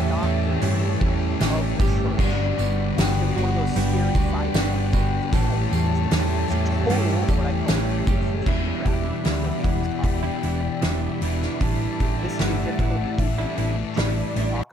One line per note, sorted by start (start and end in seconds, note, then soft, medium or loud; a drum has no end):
0.00 0.16 E2 loud
0.00 0.62 A2 medium
0.00 0.23 E3 medium
0.00 0.60 E3 medium
0.00 0.61 E3 medium
0.00 0.24 G3 medium
0.00 0.22 A3 medium
0.00 0.22 C#4 medium
0.00 0.21 G4 medium
0.00 2.15 G4 medium
0.00 2.16 C#5 medium
0.00 0.63 E5 medium
0.00 2.15 E5 medium
0.00 2.16 A5 medium
0.22 0.55 E2 medium
0.22 1.01 E3 medium
0.22 0.62 G3 medium
0.22 1.40 A3 medium
0.22 1.00 A3 medium
0.22 0.62 C#4 medium
0.22 0.63 G4 medium
0.22 tambourine soft
0.62 0.94 G2 medium
0.62 1.40 A2 medium
0.62 1.38 E3 medium
0.62 1.03 G3 loud
0.62 1.01 C#4 medium
0.62 1.00 G4 medium
0.62 open hi-hat medium
0.62 tambourine soft
1.01 1.33 E2 medium
1.01 1.40 E3 medium
1.01 1.41 G3 medium
1.01 1.41 A3 medium
1.01 1.40 C#4 medium
1.01 1.42 G4 medium
1.01 kick medium
1.40 1.73 A1 medium
1.40 2.16 A2 medium
1.40 2.16 E3 medium
1.40 2.17 E3 medium
1.40 1.81 G3 medium
1.40 2.19 A3 medium
1.40 2.18 A3 medium
1.40 1.79 C#4 medium
1.40 1.79 G4 medium
1.40 snare loud
1.40 open hi-hat medium
1.40 tambourine medium
1.79 2.12 G1 medium
1.79 2.18 G3 medium
1.79 2.17 C#4 medium
1.79 2.20 G4 medium
1.79 kick loud
1.79 tambourine medium
2.18 2.51 G1 medium
2.18 2.96 G2 medium
2.18 2.58 D3 medium
2.18 2.97 G3 medium
2.18 2.58 G3 loud
2.18 2.59 B3 medium
2.18 2.58 D4 loud
2.18 2.57 F#4 loud
2.18 5.30 D5 medium
2.18 2.99 D5 loud
2.18 5.30 B5 medium
2.18 kick loud
2.18 crash medium
2.18 tambourine medium
2.58 2.91 G1 medium
2.58 2.97 D3 medium
2.58 2.98 G3 medium
2.58 2.97 B3 medium
2.58 2.98 D4 medium
2.58 2.99 F#4 medium
2.58 tambourine medium
2.97 3.30 G1 medium
2.97 3.76 G2 medium
2.97 3.37 D3 medium
2.97 3.76 G3 medium
2.97 3.36 G3 loud
2.97 3.38 B3 medium
2.97 3.36 D4 medium
2.97 3.35 F#4 medium
2.97 3.38 G5 loud
2.97 snare loud
2.97 open hi-hat medium
2.97 tambourine medium
3.36 3.69 G1 medium
3.36 4.16 D3 medium
3.36 4.14 G3 medium
3.36 3.76 B3 medium
3.36 3.76 D4 medium
3.36 3.77 F#4 medium
3.36 3.78 F#5 medium
3.36 tambourine soft
3.76 4.08 G1 medium
3.76 4.54 G3 medium
3.76 4.16 B3 medium
3.76 4.15 D4 loud
3.76 4.14 F#4 medium
3.76 4.92 G5 loud
3.76 open hi-hat medium
3.76 tambourine soft
4.15 4.47 D2 medium
4.15 4.53 D3 medium
4.15 4.55 G3 medium
4.15 4.54 B3 medium
4.15 4.54 D4 medium
4.15 4.55 F#4 medium
4.15 kick medium
4.15 tambourine medium
4.54 5.19 G1 medium
4.54 5.30 G2 medium
4.54 5.31 D3 medium
4.54 5.34 G3 medium
4.54 5.33 G3 medium
4.54 4.95 B3 medium
4.54 4.94 D4 medium
4.54 4.92 F#4 medium
4.54 snare loud
4.54 open hi-hat medium
4.54 tambourine loud
4.92 5.32 B3 medium
4.92 5.31 D4 medium
4.92 5.30 F#4 medium
4.92 5.34 G5 loud
4.92 kick medium
4.92 tambourine medium
5.32 5.65 A1 medium
5.32 6.10 A2 medium
5.32 6.11 A2 medium
5.32 5.72 E3 medium
5.32 6.09 E3 medium
5.32 5.72 G3 medium
5.32 5.70 A3 medium
5.32 5.72 C#4 medium
5.32 8.44 G4 medium
5.32 5.70 G4 medium
5.32 8.44 C#5 medium
5.32 8.44 E5 medium
5.32 7.68 A5 loud
5.32 8.44 A5 medium
5.32 kick loud
5.32 open hi-hat medium
5.32 tambourine medium
5.71 6.04 E2 medium
5.71 6.11 E3 medium
5.71 6.10 G3 medium
5.71 6.12 A3 medium
5.71 6.50 A3 medium
5.71 6.11 C#4 medium
5.71 6.11 G4 medium
5.71 tambourine medium
6.10 6.44 E2 medium
6.10 6.90 A2 medium
6.10 6.89 E3 medium
6.10 6.51 E3 medium
6.10 6.51 G3 medium
6.10 6.49 A3 medium
6.10 6.50 C#4 medium
6.10 6.49 G4 medium
6.10 snare loud
6.10 open hi-hat medium
6.10 tambourine medium
6.50 6.83 E2 medium
6.50 7.29 E3 medium
6.50 6.90 G3 medium
6.50 7.27 A3 medium
6.50 7.68 A3 medium
6.50 6.90 C#4 medium
6.50 6.91 G4 medium
6.50 tambourine soft
6.89 7.22 G2 medium
6.89 7.68 A2 medium
6.89 7.67 E3 medium
6.89 7.31 G3 medium
6.89 7.29 C#4 medium
6.89 7.28 G4 loud
6.89 open hi-hat medium
7.29 7.61 E2 medium
7.29 7.68 E3 medium
7.29 7.67 G3 medium
7.29 7.69 A3 medium
7.29 7.68 C#4 medium
7.29 7.69 G4 medium
7.29 kick medium
7.29 tambourine medium
7.68 8.01 A1 medium
7.68 8.44 A2 medium
7.68 8.44 E3 medium
7.68 8.45 E3 medium
7.68 8.08 G3 medium
7.68 8.47 A3 medium
7.68 8.45 A3 medium
7.68 8.08 C#4 medium
7.68 8.06 G4 medium
7.68 snare loud
7.68 open hi-hat medium
7.68 tambourine loud
8.07 8.40 F#1 medium
8.07 8.46 G3 medium
8.07 8.45 C#4 medium
8.07 8.44 G4 medium
8.07 kick medium
8.07 tambourine medium
8.46 8.71 E1 medium
8.46 8.84 E2 medium
8.46 9.05 E2 medium
8.46 9.06 B2 medium
8.46 8.85 B2 medium
8.46 8.67 E3 medium
8.46 8.87 E3 medium
8.46 8.66 G3 medium
8.46 8.66 D4 medium
8.46 8.65 E4 medium
8.46 11.58 G4 medium
8.46 11.58 D5 medium
8.46 9.64 E5 loud
8.46 14.63 E5 medium
8.46 11.57 B5 medium
8.46 kick loud
8.46 crash loud
8.65 9.07 E3 medium
8.65 9.06 G3 medium
8.65 9.05 D4 medium
8.65 9.04 E4 medium
8.86 9.10 E1 medium
8.86 9.23 E2 medium
8.86 9.24 B2 medium
8.86 9.26 E3 medium
8.86 12.00 G4 medium
8.86 kick medium
8.86 open hi-hat medium
9.05 9.25 E3 medium
9.05 9.25 G3 medium
9.05 9.26 D4 medium
9.05 9.26 E4 medium
9.24 9.50 D2 medium
9.24 10.03 E2 medium
9.24 9.63 E2 loud
9.24 10.04 B2 medium
9.24 9.45 B2 loud
9.24 9.63 E3 medium
9.24 9.44 E3 loud
9.24 9.63 G3 loud
9.24 10.81 B3 medium
9.24 9.64 D4 medium
9.24 9.65 E4 medium
9.24 snare loud
9.24 open hi-hat medium
9.44 9.64 B2 medium
9.44 9.66 E3 medium
9.63 9.89 E1 medium
9.63 10.23 E2 medium
9.63 9.85 B2 medium
9.63 9.85 E3 medium
9.63 9.84 E3 medium
9.63 9.84 G3 medium
9.63 9.84 D4 medium
9.63 9.84 E4 medium
9.63 10.02 F#5 loud
9.63 kick medium
9.63 open hi-hat medium
9.84 10.23 B2 soft
9.84 10.22 E3 medium
9.84 muted clean electric guitar stroke soft
10.02 10.28 E1 medium
10.02 11.22 D4 medium
10.02 10.13 F#5 loud
10.02 kick medium
10.02 open hi-hat medium
10.13 11.21 G5 loud
10.23 10.43 B2 medium
10.23 10.44 E3 medium
10.23 10.42 E3 medium
10.23 10.43 G3 medium
10.23 10.44 D4 medium
10.23 10.44 E4 medium
10.42 10.68 E1 medium
10.42 10.81 E2 medium
10.42 10.63 B2 medium
10.42 10.63 E3 medium
10.42 10.62 E3 medium
10.42 10.63 G3 medium
10.42 10.63 D4 medium
10.42 10.62 E4 medium
10.42 open hi-hat medium
10.62 10.82 B2 medium
10.62 10.83 E3 medium
10.82 11.07 E1 medium
10.82 11.58 E2 medium
10.82 11.20 E2 loud
10.82 11.59 B2 medium
10.82 11.21 B2 loud
10.82 11.21 E3 medium
10.82 11.23 E3 loud
10.82 11.22 G3 loud
10.82 11.61 B3 medium
10.82 11.23 D4 loud
10.82 11.23 E4 medium
10.82 snare loud
10.82 open hi-hat medium
11.21 11.46 E1 medium
11.21 11.59 E2 medium
11.21 11.42 B2 medium
11.21 11.60 E3 medium
11.21 11.41 E3 medium
11.21 11.61 G3 medium
11.21 11.62 D4 medium
11.21 11.62 E4 medium
11.21 open hi-hat medium
11.41 11.60 B2 medium
11.41 11.61 E3 medium
11.41 snare soft
11.60 11.85 A1 medium
11.60 12.19 A2 medium
11.60 12.00 A2 medium
11.60 12.24 E3 medium
11.60 12.02 E3 medium
11.60 11.82 G3 medium
11.60 12.01 A3 medium
11.60 11.81 D4 loud
11.60 11.80 E4 medium
11.60 14.63 D5 medium
11.60 12.41 A5 loud
11.60 14.63 A5 medium
11.60 kick loud
11.60 open hi-hat medium
11.80 12.21 G3 medium
11.80 12.20 D4 medium
11.80 12.18 E4 medium
12.00 12.25 A1 medium
12.00 12.39 A2 medium
12.00 12.41 E3 medium
12.00 12.40 A3 medium
12.00 14.00 G4 medium
12.00 kick medium
12.00 open hi-hat medium
12.19 12.39 G3 medium
12.19 12.39 D4 medium
12.19 12.40 E4 medium
12.38 12.64 G1 medium
12.38 13.17 A2 medium
12.38 12.78 A2 loud
12.38 12.78 E3 loud
12.38 12.61 E3 loud
12.38 12.79 G3 medium
12.38 13.96 A3 medium
12.38 12.58 A3 loud
12.38 12.79 D4 loud
12.38 12.80 E4 medium
12.38 13.20 F#5 loud
12.38 snare loud
12.38 open hi-hat medium
12.60 12.79 E3 medium
12.60 12.80 A3 medium
12.78 13.03 A1 medium
12.78 13.38 A2 medium
12.78 12.99 E3 medium
12.78 12.99 G3 medium
12.78 12.97 A3 medium
12.78 12.99 D4 medium
12.78 12.98 E4 medium
12.78 kick medium
12.78 open hi-hat medium
12.98 13.39 E3 soft
12.98 13.37 A3 medium
12.98 muted clean electric guitar stroke soft
13.18 13.43 A1 medium
13.18 14.36 D4 medium
13.18 13.98 E5 medium
13.18 kick medium
13.18 open hi-hat medium
13.38 13.57 E3 medium
13.38 13.57 G3 medium
13.38 13.58 A3 medium
13.38 13.58 D4 medium
13.38 13.58 E4 medium
13.57 13.82 A1 medium
13.57 13.95 A2 medium
13.57 13.77 E3 medium
13.57 13.78 G3 medium
13.57 13.76 A3 medium
13.57 13.77 D4 medium
13.57 13.76 E4 medium
13.57 open hi-hat medium
13.77 13.96 E3 medium
13.77 13.97 A3 medium
13.77 muted clean electric guitar stroke medium
13.96 14.21 A1 medium
13.96 14.63 A2 medium
13.96 14.35 A2 medium
13.96 14.34 E3 medium
13.96 14.35 E3 loud
13.96 14.36 G3 medium
13.96 14.63 A3 medium
13.96 14.37 A3 medium
13.96 14.37 D4 loud
13.96 14.37 E4 loud
13.96 14.55 D5 medium
13.96 snare loud
13.96 open hi-hat medium
14.36 14.60 A1 medium
14.36 14.63 A2 medium
14.36 14.63 E3 medium
14.36 14.56 E3 medium
14.36 14.63 G3 medium
14.36 14.54 A3 medium
14.36 14.63 D4 medium
14.36 14.63 E4 medium
14.36 open hi-hat medium
14.55 14.63 E3 medium
14.55 14.63 A3 medium